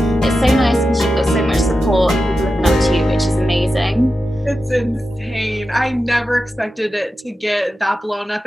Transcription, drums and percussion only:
0.21 kick, closed hi-hat, shaker
0.47 kick, cross-stick, closed hi-hat, shaker
0.73 closed hi-hat, shaker
1.00 cross-stick, closed hi-hat, shaker
1.26 kick, closed hi-hat, shaker
1.53 kick, closed hi-hat, shaker
1.81 closed hi-hat, shaker
2.09 cross-stick, closed hi-hat, shaker
2.37 kick, closed hi-hat, shaker
2.66 kick, crash, shaker

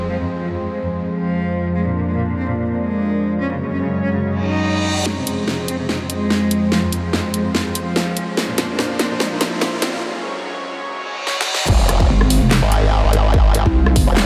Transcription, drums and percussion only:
5.06 snare
5.27 closed hi-hat
5.48 snare
5.68 closed hi-hat
5.89 snare
6.10 closed hi-hat
6.30 snare
6.51 closed hi-hat
6.72 snare
6.92 closed hi-hat
7.13 snare
7.34 closed hi-hat
7.55 snare
7.75 closed hi-hat
7.96 snare
8.17 closed hi-hat
8.37 snare
8.58 snare, closed hi-hat
8.79 snare
8.99 snare, closed hi-hat
9.20 snare
9.41 snare, closed hi-hat
9.61 snare
9.82 snare, closed hi-hat
11.27 snare
11.41 snare
11.54 snare
11.68 kick, crash
11.89 cross-stick, closed hi-hat
12.00 kick
12.21 cross-stick
12.30 open hi-hat
12.51 snare, clap
12.72 closed hi-hat
13.13 closed hi-hat
13.34 kick
13.55 closed hi-hat
13.66 kick
13.86 cross-stick
13.96 kick, open hi-hat
14.17 snare, clap

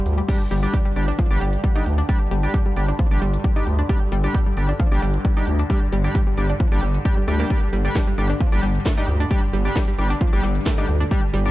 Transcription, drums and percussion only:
0.06 open hi-hat
0.18 closed hi-hat
0.28 kick, closed hi-hat, crash
0.51 open hi-hat
0.63 closed hi-hat
0.74 kick, closed hi-hat
0.96 open hi-hat
1.08 closed hi-hat
1.19 kick, closed hi-hat
1.41 open hi-hat
1.53 closed hi-hat
1.64 kick, closed hi-hat
1.86 open hi-hat
1.98 closed hi-hat
2.09 kick, closed hi-hat
2.31 open hi-hat
2.43 closed hi-hat
2.54 kick, closed hi-hat
2.77 open hi-hat
2.88 closed hi-hat
2.99 kick, closed hi-hat
3.22 open hi-hat
3.34 closed hi-hat
3.44 kick, closed hi-hat
3.67 open hi-hat
3.79 closed hi-hat
3.89 kick, closed hi-hat
4.12 open hi-hat
4.24 closed hi-hat
4.34 kick, closed hi-hat
4.57 open hi-hat
4.69 closed hi-hat
4.80 kick, closed hi-hat
5.02 open hi-hat
5.14 closed hi-hat
5.25 kick, closed hi-hat
5.47 open hi-hat
5.59 closed hi-hat
5.70 kick, closed hi-hat
5.92 open hi-hat
6.04 closed hi-hat
6.15 kick, closed hi-hat
6.37 open hi-hat
6.49 closed hi-hat
6.60 kick, closed hi-hat
6.72 open hi-hat
6.83 open hi-hat
6.95 closed hi-hat
7.05 kick, closed hi-hat
7.28 open hi-hat
7.40 closed hi-hat
7.50 kick, closed hi-hat
7.73 open hi-hat
7.85 closed hi-hat
7.95 kick, snare, closed hi-hat
8.18 open hi-hat
8.30 closed hi-hat
8.40 kick, closed hi-hat
8.63 open hi-hat
8.75 closed hi-hat
8.86 kick, snare, closed hi-hat
9.08 open hi-hat
9.20 closed hi-hat
9.31 kick, closed hi-hat
9.53 open hi-hat
9.65 closed hi-hat
9.76 kick, snare, closed hi-hat
9.98 open hi-hat
10.10 closed hi-hat
10.21 kick, closed hi-hat
10.43 open hi-hat
10.55 closed hi-hat
10.66 kick, snare, closed hi-hat
10.89 open hi-hat
11.00 closed hi-hat
11.11 kick, closed hi-hat
11.34 open hi-hat
11.46 closed hi-hat

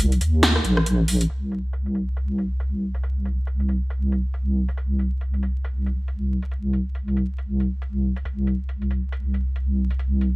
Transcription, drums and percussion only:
0.12 closed hi-hat
0.21 closed hi-hat
0.43 snare, closed hi-hat
0.56 cross-stick
0.65 closed hi-hat
0.77 cross-stick
0.86 closed hi-hat
1.08 open hi-hat
1.21 closed hi-hat
1.30 closed hi-hat
1.52 closed hi-hat
1.73 closed hi-hat
1.86 closed hi-hat
1.95 closed hi-hat
2.17 closed hi-hat
2.38 closed hi-hat
2.60 closed hi-hat
2.95 closed hi-hat
3.03 closed hi-hat
3.25 closed hi-hat
3.47 closed hi-hat
3.60 closed hi-hat
3.69 closed hi-hat
3.90 closed hi-hat
4.12 closed hi-hat
4.34 closed hi-hat
4.69 closed hi-hat
4.77 closed hi-hat
4.99 closed hi-hat
5.21 closed hi-hat
5.34 closed hi-hat
5.43 closed hi-hat
5.65 closed hi-hat
5.86 closed hi-hat
6.08 closed hi-hat
6.42 closed hi-hat
6.51 closed hi-hat
6.73 closed hi-hat
6.95 closed hi-hat
7.08 closed hi-hat
7.17 closed hi-hat
7.38 closed hi-hat
7.60 closed hi-hat
7.82 closed hi-hat
8.16 closed hi-hat
8.25 closed hi-hat
8.47 closed hi-hat
8.69 closed hi-hat
8.82 closed hi-hat
8.91 closed hi-hat
9.12 closed hi-hat
9.34 closed hi-hat
9.56 closed hi-hat
9.90 closed hi-hat
9.99 closed hi-hat
10.21 closed hi-hat

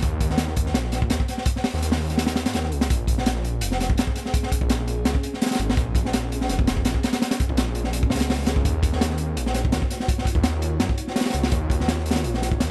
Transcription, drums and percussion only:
0.02 kick, closed hi-hat
0.20 kick, closed hi-hat
0.30 snare
0.38 snare, closed hi-hat
0.48 snare
0.56 kick, closed hi-hat
0.66 snare
0.74 snare, closed hi-hat
0.84 snare
0.92 snare, closed hi-hat
1.02 kick
1.10 snare, closed hi-hat
1.20 kick
1.28 snare, closed hi-hat
1.38 snare
1.46 kick, closed hi-hat
1.56 snare
1.64 snare, open hi-hat
1.74 snare
1.82 snare, closed hi-hat
1.92 snare, open hi-hat
2.01 snare
2.10 snare, closed hi-hat
2.18 snare, closed hi-hat
2.26 snare, closed hi-hat
2.36 snare, closed hi-hat
2.46 snare, closed hi-hat
2.53 snare, closed hi-hat
2.63 snare
2.72 closed hi-hat
2.81 snare, closed hi-hat
2.90 kick, closed hi-hat
3.07 kick, closed hi-hat
3.18 snare
3.26 snare, closed hi-hat
3.35 snare
3.44 closed hi-hat
3.61 closed hi-hat
3.72 snare
3.80 snare, closed hi-hat
3.90 kick
3.97 snare, closed hi-hat
4.07 kick
4.16 snare, closed hi-hat
4.26 snare
4.34 kick, closed hi-hat
4.43 snare
4.52 kick, closed hi-hat
4.61 kick
4.70 snare, closed hi-hat
4.88 closed hi-hat
5.05 snare, closed hi-hat
5.15 kick
5.23 closed hi-hat
5.34 snare
5.42 snare, closed hi-hat
5.46 snare, closed hi-hat
5.51 snare, closed hi-hat
5.55 snare, closed hi-hat
5.59 snare, closed hi-hat
5.69 snare, open hi-hat
5.77 kick, closed hi-hat
5.95 kick, closed hi-hat
6.05 snare
6.13 snare, closed hi-hat
6.23 snare
6.32 closed hi-hat
6.41 snare
6.49 snare, closed hi-hat
6.59 kick
6.67 snare, closed hi-hat
6.77 kick
6.85 snare, closed hi-hat
6.94 kick
7.03 snare, closed hi-hat
7.13 snare, closed hi-hat
7.22 snare, closed hi-hat
7.31 snare, closed hi-hat
7.40 kick, closed hi-hat
7.49 kick
7.57 snare, closed hi-hat
7.75 closed hi-hat
7.84 snare
7.93 closed hi-hat
8.03 kick
8.10 snare, closed hi-hat
8.16 snare, closed hi-hat
8.20 snare, closed hi-hat
8.30 snare, open hi-hat
8.39 snare
8.46 snare, closed hi-hat
8.56 kick
8.65 kick, closed hi-hat
8.83 kick, closed hi-hat
8.92 snare
9.01 snare, closed hi-hat
9.10 snare
9.18 closed hi-hat
9.37 closed hi-hat
9.46 snare
9.54 snare, closed hi-hat
9.65 kick
9.72 snare, closed hi-hat
9.82 kick
9.90 snare, closed hi-hat
10.00 snare
10.08 kick, closed hi-hat
10.18 snare
10.25 kick, closed hi-hat
10.35 kick
10.43 snare, closed hi-hat
10.62 closed hi-hat
10.80 snare, closed hi-hat
10.89 kick
10.98 closed hi-hat
11.07 snare
11.16 snare, closed hi-hat
11.20 snare, closed hi-hat
11.25 snare, closed hi-hat
11.30 snare, closed hi-hat
11.34 snare, closed hi-hat
11.43 snare, open hi-hat
11.52 kick, closed hi-hat
11.70 kick, closed hi-hat
11.80 snare
11.88 snare, closed hi-hat
11.97 snare
12.06 closed hi-hat
12.11 snare, closed hi-hat
12.16 snare, closed hi-hat
12.24 closed hi-hat
12.34 snare
12.42 snare, closed hi-hat
12.52 kick
12.60 snare, closed hi-hat

